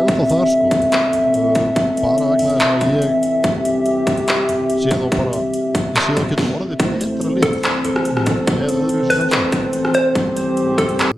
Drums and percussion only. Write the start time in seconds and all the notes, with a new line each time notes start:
0.08 kick, closed hi-hat
0.29 closed hi-hat
0.50 closed hi-hat
0.71 kick, closed hi-hat
0.82 closed hi-hat
0.92 clap, closed hi-hat
1.13 closed hi-hat
1.34 closed hi-hat
1.55 kick, closed hi-hat
1.76 kick, closed hi-hat
1.97 closed hi-hat
2.18 closed hi-hat
2.39 closed hi-hat, open hi-hat
2.50 closed hi-hat
2.60 clap, closed hi-hat
2.81 kick, closed hi-hat
3.02 closed hi-hat
3.23 closed hi-hat
3.44 kick, closed hi-hat
3.65 closed hi-hat
3.86 closed hi-hat
4.07 kick, closed hi-hat
4.17 closed hi-hat
4.28 clap, closed hi-hat
4.49 closed hi-hat
4.70 closed hi-hat
4.91 kick, closed hi-hat
5.12 kick, closed hi-hat
5.33 closed hi-hat
5.54 closed hi-hat
5.75 kick, closed hi-hat
5.96 clap, closed hi-hat
6.17 kick, closed hi-hat
6.38 kick, snare
6.80 kick, closed hi-hat
7.01 closed hi-hat
7.21 closed hi-hat
7.42 kick, closed hi-hat
7.53 closed hi-hat
7.63 clap, closed hi-hat
7.84 closed hi-hat
7.96 cross-stick
8.05 closed hi-hat
8.17 cross-stick
8.26 kick, closed hi-hat
8.47 kick, closed hi-hat
8.69 closed hi-hat
8.89 closed hi-hat
9.10 closed hi-hat, open hi-hat
9.21 closed hi-hat
9.31 clap, closed hi-hat
9.52 kick, closed hi-hat
9.73 closed hi-hat
9.85 cross-stick
9.94 closed hi-hat
10.15 kick, closed hi-hat
10.37 closed hi-hat
10.57 closed hi-hat
10.78 kick, closed hi-hat
10.89 closed hi-hat
10.99 clap, closed hi-hat